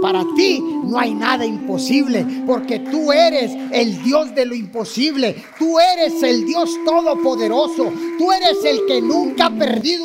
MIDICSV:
0, 0, Header, 1, 2, 480
1, 0, Start_track
1, 0, Tempo, 500000
1, 9420, End_track
2, 0, Start_track
2, 0, Title_t, "Bass flute"
2, 0, Program_c, 0, 73
2, 0, Note_on_c, 0, 66, 72
2, 160, Note_on_c, 0, 64, 83
2, 174, Note_off_c, 0, 66, 0
2, 310, Note_on_c, 0, 62, 73
2, 324, Note_off_c, 0, 64, 0
2, 461, Note_on_c, 0, 60, 69
2, 475, Note_off_c, 0, 62, 0
2, 573, Note_on_c, 0, 64, 78
2, 588, Note_off_c, 0, 60, 0
2, 686, Note_on_c, 0, 62, 77
2, 700, Note_off_c, 0, 64, 0
2, 798, Note_on_c, 0, 59, 65
2, 812, Note_off_c, 0, 62, 0
2, 898, Note_off_c, 0, 59, 0
2, 904, Note_on_c, 0, 60, 65
2, 1031, Note_on_c, 0, 62, 77
2, 1046, Note_off_c, 0, 60, 0
2, 1494, Note_off_c, 0, 62, 0
2, 1494, Note_on_c, 0, 62, 45
2, 1541, Note_on_c, 0, 60, 68
2, 1556, Note_off_c, 0, 62, 0
2, 1951, Note_on_c, 0, 59, 72
2, 1966, Note_off_c, 0, 60, 0
2, 2174, Note_on_c, 0, 60, 67
2, 2188, Note_off_c, 0, 59, 0
2, 4321, Note_off_c, 0, 60, 0
2, 5766, Note_on_c, 0, 64, 67
2, 6282, Note_off_c, 0, 64, 0
2, 6307, Note_on_c, 0, 64, 89
2, 8121, Note_on_c, 0, 67, 78
2, 8135, Note_off_c, 0, 64, 0
2, 8280, Note_on_c, 0, 69, 84
2, 8295, Note_off_c, 0, 67, 0
2, 8433, Note_on_c, 0, 67, 76
2, 8447, Note_off_c, 0, 69, 0
2, 8538, Note_on_c, 0, 66, 76
2, 8552, Note_off_c, 0, 67, 0
2, 8642, Note_on_c, 0, 64, 88
2, 8656, Note_off_c, 0, 66, 0
2, 8761, Note_on_c, 0, 62, 85
2, 8776, Note_off_c, 0, 64, 0
2, 8872, Note_on_c, 0, 60, 71
2, 8886, Note_off_c, 0, 62, 0
2, 8973, Note_off_c, 0, 60, 0
2, 8979, Note_on_c, 0, 59, 65
2, 9097, Note_on_c, 0, 57, 80
2, 9111, Note_off_c, 0, 59, 0
2, 9420, Note_off_c, 0, 57, 0
2, 9420, End_track
0, 0, End_of_file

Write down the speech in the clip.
para ti no hay nada imposible, porque tú eres el Dios de lo imposible. Tú eres el Dios todopoderoso. Tú eres el que nunca ha perdido